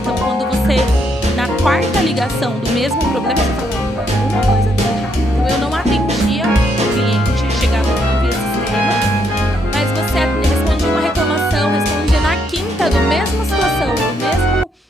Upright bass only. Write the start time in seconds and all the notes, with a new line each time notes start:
Already playing: A#1
0.17 D#2
0.52 C2
0.87 C#2
0.99 C2
1.12 G#1
1.23 D#2
1.59 F2
1.94 G#2
2.30 A#2
2.65 F2
3.01 D#2
3.37 C#2
3.48 A#1
3.60 G1
3.72 C2
3.84 G#1
3.96 G1
4.07 G#1
4.43 G1
4.79 A#1
5.14 C2
5.49 C#2
5.85 B1
6.20 D#2
6.55 A#2
6.91 G#2
7.26 C2
7.61 C#2
7.96 C2
8.32 A#1
8.67 A1
9.02 G1
9.38 F1
9.73 G#1
10.08 C2
10.44 D#2
10.79 E2
11.15 F#2
11.51 G#2
11.86 E2
12.21 D#2
12.56 F2
12.91 D#2
13.26 C#2
13.62 C2
13.74 A#1
13.86 G1
13.97 A#1
14.32 F1